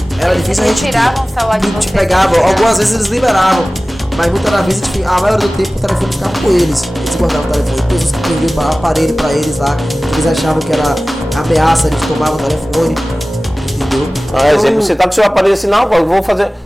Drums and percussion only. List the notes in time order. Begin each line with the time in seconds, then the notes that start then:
0.10 snare, shaker
0.21 kick, closed hi-hat, shaker
0.34 snare, high bongo, shaker
0.45 kick, closed hi-hat, shaker
0.57 snare, high bongo, shaker
0.69 snare, clap, closed hi-hat, shaker
0.81 snare, shaker
0.92 closed hi-hat, low conga, shaker
1.05 snare, high bongo, shaker
1.16 kick, closed hi-hat, shaker
1.28 shaker
1.40 closed hi-hat, shaker
1.52 shaker
1.63 snare, clap, closed hi-hat, shaker
1.76 low conga, shaker
1.87 closed hi-hat, low conga, shaker
1.99 shaker
2.11 kick, closed hi-hat, shaker
2.23 snare, shaker
2.34 closed hi-hat, shaker
2.47 snare, shaker
2.58 snare, clap, closed hi-hat, shaker
2.70 shaker
2.82 snare, closed hi-hat, low conga, shaker
2.94 shaker
3.05 closed hi-hat, shaker
3.17 snare, shaker
3.28 snare, closed hi-hat, shaker
3.41 high bongo, shaker
3.52 snare, clap, closed hi-hat, shaker
3.65 shaker
3.76 kick, closed hi-hat, low conga, shaker
3.88 snare, shaker
3.99 kick, closed hi-hat, shaker
4.12 snare, high bongo, shaker
4.23 kick, closed hi-hat, shaker
4.35 snare, high bongo, shaker
4.47 snare, clap, closed hi-hat, shaker
4.59 snare, shaker
4.70 closed hi-hat, low conga, shaker
4.82 snare, high bongo, high conga, shaker
4.94 kick, closed hi-hat, shaker
5.07 shaker
5.18 closed hi-hat, shaker
5.30 shaker
5.41 snare, clap, closed hi-hat, shaker
5.54 low conga, shaker
5.65 closed hi-hat, low conga, shaker
5.77 shaker
5.88 kick, closed hi-hat, shaker
6.01 snare, shaker
6.12 closed hi-hat, open hi-hat, shaker
6.24 snare, shaker
6.35 snare, clap, closed hi-hat, shaker
6.48 shaker
6.59 snare, closed hi-hat, open hi-hat, low conga, shaker
6.72 shaker
6.83 closed hi-hat, shaker
6.95 snare, shaker
7.06 snare, closed hi-hat, open hi-hat, shaker
7.19 kick, high bongo, shaker
7.30 snare, clap, closed hi-hat, shaker
7.42 shaker
7.54 kick, closed hi-hat, open hi-hat, low conga, shaker
7.66 snare, shaker
7.77 kick, closed hi-hat, shaker
7.89 snare, high bongo, shaker
8.01 kick, closed hi-hat, open hi-hat, shaker
8.13 snare, high bongo, shaker
8.25 snare, clap, closed hi-hat, shaker
8.37 snare, shaker
8.48 closed hi-hat, open hi-hat, low conga, shaker
8.61 snare, high bongo, shaker
8.72 kick, closed hi-hat, shaker
8.84 shaker
8.96 closed hi-hat, open hi-hat, shaker
9.08 shaker
9.19 snare, clap, closed hi-hat, shaker
9.32 low conga, shaker
9.42 closed hi-hat, open hi-hat, low conga, shaker
9.55 shaker
9.66 kick, closed hi-hat, shaker
9.79 snare, shaker
9.90 closed hi-hat, open hi-hat, shaker
10.02 snare, shaker
10.14 snare, clap, closed hi-hat, shaker
10.26 shaker
10.37 snare, closed hi-hat, open hi-hat, low conga, shaker
10.50 shaker
10.61 closed hi-hat, shaker
10.73 snare, closed hi-hat, shaker
10.85 open hi-hat, shaker
10.97 closed hi-hat, high bongo, shaker
11.08 snare, clap, closed hi-hat, shaker
11.21 shaker
11.32 kick, closed hi-hat, open hi-hat, low conga, shaker
11.44 snare, shaker
11.55 kick, closed hi-hat, shaker
11.67 snare, high bongo, shaker
11.79 kick, closed hi-hat, open hi-hat, shaker
11.91 snare, high bongo, shaker
12.03 snare, clap, closed hi-hat, shaker
12.15 snare, shaker
12.26 closed hi-hat, open hi-hat, low conga, shaker
12.39 snare, high bongo, shaker
12.50 kick, closed hi-hat, shaker
12.62 shaker
12.73 closed hi-hat, open hi-hat, shaker
12.86 shaker
12.97 snare, clap, closed hi-hat, shaker
13.09 low conga, shaker
13.21 closed hi-hat, open hi-hat, low conga, shaker
13.33 shaker
13.44 kick, closed hi-hat, shaker
13.57 snare, shaker
13.68 closed hi-hat, open hi-hat, shaker
13.81 snare, shaker
13.92 snare, clap, closed hi-hat, shaker
14.04 shaker
14.15 snare, closed hi-hat, open hi-hat, low conga, shaker
14.28 shaker
14.39 closed hi-hat, shaker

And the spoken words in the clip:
Era eles difícil a gente tiravam o celular de te pegavam. Algumas vezes eles liberavam. Mas muitas das vezes a, gente, a maioria do tempo o telefone ficava com eles. Eles guardavam o telefone. Pessoas que perdiam o aparelho para eles lá, que eles achavam que era ameaça, eles tomavam o telefone. Entendeu? Não, então, exemplo, você tá com o seu aparelho assim, não, eu vou fazer